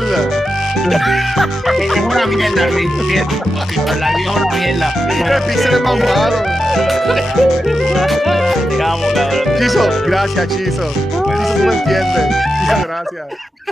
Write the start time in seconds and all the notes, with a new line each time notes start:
0.02 B4
0.15 G1 B3 D4 G4, high conga, short guiro
0.30 D5, short guiro
0.45 G1 G5, high conga, long guiro
0.75 B3 D4 G4 A5, high conga, short guiro
0.90 B3 D4 A4 G5, short guiro
1.05 B1 B3 D4 G4, high conga, long guiro
1.35 G1 B3 D4 G4, high conga, low conga, short guiro
1.50 short guiro
1.64 E1 C5, high conga, long guiro
1.79 G4
1.95 B3 E4 F4 G4, high conga, short guiro
2.10 B3 E4 G4 C5, short guiro
2.25 G1 B3 E4 G4, high conga, long guiro
2.41 F4
2.55 E1 B3 E4 G4 C5, high conga, short guiro
2.70 G4, short guiro
2.84 D2 F4, high conga, long guiro
3.00 F#4
3.15 A3 D4 F#4, high conga, short guiro
3.29 A3 D4 A4, high conga, short guiro
3.45 F#2 A3 D4 E4, high conga, long guiro
3.75 D2 A3 D4 A4, low conga, short guiro
3.90 low conga, short guiro
4.05 G1 A#5, high conga, long guiro
4.34 B3 D4 G4 A#5, high conga, short guiro
4.50 B3 D4 G4 G5, short guiro
4.65 B1 B3 D4 G4, high conga, long guiro
4.80 G5
4.95 G1 B3 D4 E4 F5, high conga, short guiro
5.10 A#5, short guiro
5.25 G1 F5, high conga, long guiro
5.39 D5
5.55 B3 D4 A4 B4, high conga, short guiro
5.70 B3 D4 G4, low conga, short guiro
5.85 B1 B3 D4 G4, high conga, long guiro
6.00 B4
6.15 G1 B3 D4 A4 D5, high conga, low conga, short guiro
6.30 E5, short guiro
6.45 E1 G5, high conga, long guiro
6.60 A5
6.74 B3 E4 G4 E5, high conga, short guiro
6.89 B3 E4 G4, short guiro
7.04 G1 B3 E4 G4, high conga, long guiro
7.34 E1 B3 E4 F#4, high conga, short guiro
7.50 short guiro
7.65 D2 A#4, high conga, long guiro
7.80 C5
7.94 A3 D4 F#4 D5, high conga, short guiro
8.10 A3 D4 E4, short guiro
8.25 F#2 A3 D4 F#4, long guiro
8.41 C5
8.54 D2 A3 D4 F#4 A#4, high conga, low conga, short guiro
8.70 G4, short guiro
8.85 G1, high conga, long guiro
9.02 D5
9.14 B3 D4 G4 B4, high conga, short guiro
9.30 B3 D4 G4 C5, short guiro
9.45 B1 B3 D4 G4 D5, high conga, low conga, long guiro
9.61 B4
9.76 G1 B3 D4 G4, high conga, low conga, short guiro
9.89 A4, short guiro
10.05 G1 G4, high conga, long guiro
10.35 B3 D4 G4, high conga, short guiro
10.49 B3 D4 G4, short guiro
10.65 B1 B3 D4 G4, high conga, low conga, long guiro
10.95 F#1 B3 D4 G4, high conga, low conga, short guiro
11.10 short guiro
11.25 E1, high conga, low conga, long guiro
11.42 E5
11.55 B3 E4 G4 G5, high conga, short guiro
11.71 B3 E4 G4 F#5, short guiro
11.85 G1 B3 E4 F#4 E5, high conga, low conga, long guiro
12.01 F#5
12.16 C2 B3 E4 G4, high conga, short guiro
12.30 G5, short guiro
12.45 D2 A5, high conga, long guiro
12.75 A3 D4 F#4, high conga, short guiro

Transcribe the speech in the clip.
mierda! Es una mierda, Luis. La vida es una mierda. El Pixel es más malo. Te amo, cabrón. de Chizo, verdad. gracias, Chizo. Chizo, tú me entiendes. Chizo, gracias.